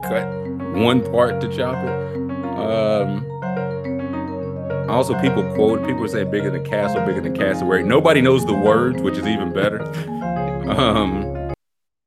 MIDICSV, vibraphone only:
0, 0, Header, 1, 2, 480
1, 0, Start_track
1, 0, Tempo, 566038
1, 25, Time_signature, 3, 2, 24, 8
1, 9784, End_track
2, 0, Start_track
2, 0, Title_t, "Vibraphone"
2, 0, Program_c, 0, 11
2, 29, Note_on_c, 0, 78, 70
2, 145, Note_on_c, 0, 73, 52
2, 182, Note_off_c, 0, 78, 0
2, 272, Note_on_c, 0, 70, 54
2, 301, Note_off_c, 0, 73, 0
2, 423, Note_off_c, 0, 70, 0
2, 631, Note_on_c, 0, 82, 58
2, 750, Note_on_c, 0, 70, 68
2, 783, Note_off_c, 0, 82, 0
2, 868, Note_on_c, 0, 73, 51
2, 903, Note_off_c, 0, 70, 0
2, 989, Note_on_c, 0, 77, 47
2, 1022, Note_off_c, 0, 73, 0
2, 1142, Note_off_c, 0, 77, 0
2, 1226, Note_on_c, 0, 70, 51
2, 1343, Note_on_c, 0, 82, 51
2, 1381, Note_off_c, 0, 70, 0
2, 1468, Note_on_c, 0, 78, 63
2, 1500, Note_off_c, 0, 82, 0
2, 1587, Note_on_c, 0, 73, 54
2, 1622, Note_off_c, 0, 78, 0
2, 1708, Note_on_c, 0, 70, 62
2, 1741, Note_off_c, 0, 73, 0
2, 1862, Note_off_c, 0, 70, 0
2, 2063, Note_on_c, 0, 82, 58
2, 2189, Note_on_c, 0, 70, 68
2, 2220, Note_off_c, 0, 82, 0
2, 2307, Note_on_c, 0, 73, 53
2, 2342, Note_off_c, 0, 70, 0
2, 2436, Note_on_c, 0, 77, 52
2, 2462, Note_off_c, 0, 73, 0
2, 2585, Note_off_c, 0, 77, 0
2, 2672, Note_on_c, 0, 70, 55
2, 2796, Note_on_c, 0, 82, 60
2, 2823, Note_off_c, 0, 70, 0
2, 2910, Note_on_c, 0, 78, 73
2, 2945, Note_off_c, 0, 82, 0
2, 3026, Note_on_c, 0, 73, 58
2, 3063, Note_off_c, 0, 78, 0
2, 3146, Note_on_c, 0, 70, 61
2, 3181, Note_off_c, 0, 73, 0
2, 3260, Note_on_c, 0, 73, 73
2, 3301, Note_off_c, 0, 70, 0
2, 3419, Note_off_c, 0, 73, 0
2, 3506, Note_on_c, 0, 82, 62
2, 3627, Note_on_c, 0, 70, 69
2, 3661, Note_off_c, 0, 82, 0
2, 3756, Note_on_c, 0, 73, 57
2, 3782, Note_off_c, 0, 70, 0
2, 3871, Note_on_c, 0, 75, 60
2, 3905, Note_off_c, 0, 73, 0
2, 4023, Note_off_c, 0, 75, 0
2, 4106, Note_on_c, 0, 70, 59
2, 4230, Note_on_c, 0, 82, 63
2, 4261, Note_off_c, 0, 70, 0
2, 4342, Note_on_c, 0, 78, 79
2, 4383, Note_off_c, 0, 82, 0
2, 4472, Note_on_c, 0, 73, 65
2, 4500, Note_off_c, 0, 78, 0
2, 4591, Note_on_c, 0, 70, 63
2, 4624, Note_off_c, 0, 73, 0
2, 4709, Note_on_c, 0, 73, 76
2, 4743, Note_off_c, 0, 70, 0
2, 4862, Note_off_c, 0, 73, 0
2, 4950, Note_on_c, 0, 82, 67
2, 5071, Note_on_c, 0, 70, 74
2, 5103, Note_off_c, 0, 82, 0
2, 5190, Note_on_c, 0, 73, 64
2, 5223, Note_off_c, 0, 70, 0
2, 5312, Note_on_c, 0, 75, 60
2, 5343, Note_off_c, 0, 73, 0
2, 5463, Note_off_c, 0, 75, 0
2, 5546, Note_on_c, 0, 70, 56
2, 5673, Note_on_c, 0, 82, 69
2, 5701, Note_off_c, 0, 70, 0
2, 5790, Note_on_c, 0, 77, 76
2, 5824, Note_off_c, 0, 82, 0
2, 5911, Note_on_c, 0, 72, 58
2, 5943, Note_off_c, 0, 77, 0
2, 6026, Note_on_c, 0, 68, 64
2, 6063, Note_off_c, 0, 72, 0
2, 6138, Note_on_c, 0, 72, 76
2, 6181, Note_off_c, 0, 68, 0
2, 6298, Note_off_c, 0, 72, 0
2, 6382, Note_on_c, 0, 80, 64
2, 6495, Note_on_c, 0, 68, 72
2, 6540, Note_off_c, 0, 80, 0
2, 6616, Note_on_c, 0, 72, 58
2, 6657, Note_off_c, 0, 68, 0
2, 6736, Note_on_c, 0, 75, 58
2, 6778, Note_off_c, 0, 72, 0
2, 6898, Note_off_c, 0, 75, 0
2, 6983, Note_on_c, 0, 68, 53
2, 7101, Note_on_c, 0, 80, 60
2, 7140, Note_off_c, 0, 68, 0
2, 7222, Note_on_c, 0, 77, 64
2, 7259, Note_off_c, 0, 80, 0
2, 7338, Note_on_c, 0, 72, 56
2, 7380, Note_off_c, 0, 77, 0
2, 7453, Note_on_c, 0, 68, 58
2, 7498, Note_off_c, 0, 72, 0
2, 7576, Note_on_c, 0, 72, 69
2, 7617, Note_off_c, 0, 68, 0
2, 7738, Note_off_c, 0, 72, 0
2, 7817, Note_on_c, 0, 80, 57
2, 7940, Note_on_c, 0, 68, 63
2, 7978, Note_off_c, 0, 80, 0
2, 8061, Note_on_c, 0, 72, 55
2, 8099, Note_off_c, 0, 68, 0
2, 8183, Note_on_c, 0, 75, 48
2, 8219, Note_off_c, 0, 72, 0
2, 8340, Note_off_c, 0, 75, 0
2, 8427, Note_on_c, 0, 68, 53
2, 8545, Note_on_c, 0, 80, 50
2, 8582, Note_off_c, 0, 68, 0
2, 8667, Note_on_c, 0, 77, 69
2, 8701, Note_off_c, 0, 80, 0
2, 8791, Note_on_c, 0, 73, 55
2, 8821, Note_off_c, 0, 77, 0
2, 8907, Note_on_c, 0, 68, 57
2, 8943, Note_off_c, 0, 73, 0
2, 9031, Note_on_c, 0, 73, 69
2, 9062, Note_off_c, 0, 68, 0
2, 9183, Note_off_c, 0, 73, 0
2, 9271, Note_on_c, 0, 80, 58
2, 9385, Note_on_c, 0, 68, 66
2, 9423, Note_off_c, 0, 80, 0
2, 9514, Note_on_c, 0, 73, 55
2, 9541, Note_off_c, 0, 68, 0
2, 9627, Note_on_c, 0, 75, 50
2, 9664, Note_off_c, 0, 73, 0
2, 9750, Note_on_c, 0, 73, 67
2, 9782, Note_off_c, 0, 75, 0
2, 9784, Note_off_c, 0, 73, 0
2, 9784, End_track
0, 0, End_of_file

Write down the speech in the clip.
cut one part to chop it. Um also people quote people are saying bigger than the castle, bigger than the castle where nobody knows the words, which is even better. um